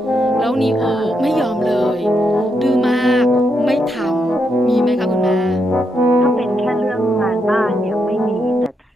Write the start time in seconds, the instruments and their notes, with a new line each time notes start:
0.06 accordion A2, euphonium C4
0.30 accordion E3 A3 C4
0.44 euphonium B3
0.54 accordion A2, euphonium A3
0.80 accordion E3 A3 C4
1.03 accordion B2, euphonium F3
1.31 accordion D3 F3 B3
1.55 accordion B2
1.79 accordion D3 F3 B3
2.02 accordion E3, euphonium G#3
2.30 accordion E3 G#3 B3
2.39 euphonium A3
2.50 euphonium B3
2.54 accordion B2
2.80 accordion E3 G#3 B3
3.00 accordion B2, euphonium B3
3.28 accordion D3 F3 B3
3.49 accordion B2, euphonium D4
3.76 accordion D3 F3 B3
3.97 accordion E3, euphonium E4
4.25 accordion E3 G#3 B3
4.36 euphonium C4
4.49 accordion B2, euphonium B3
4.74 accordion E3 G#3 B3
4.96 accordion B2, euphonium F#3
5.20 accordion D#3 F#3 B3
5.44 accordion F#2
5.70 accordion D#3 F#3 B3
5.92 accordion E3, euphonium B3
6.18 accordion E3 G#3 B3
6.32 euphonium A3
6.42 accordion B2, euphonium G#3
6.65 accordion E3 G#3 B3
6.90 accordion A2, euphonium A3
7.16 accordion E3 A3 C4
7.40 accordion B2, euphonium G#3
7.65 accordion D#3 F#3 B3, euphonium F#3
7.89 accordion E3, euphonium G#3
8.15 accordion E3 G#3 B3, euphonium A3
8.38 accordion B2, euphonium B3
8.63 accordion E3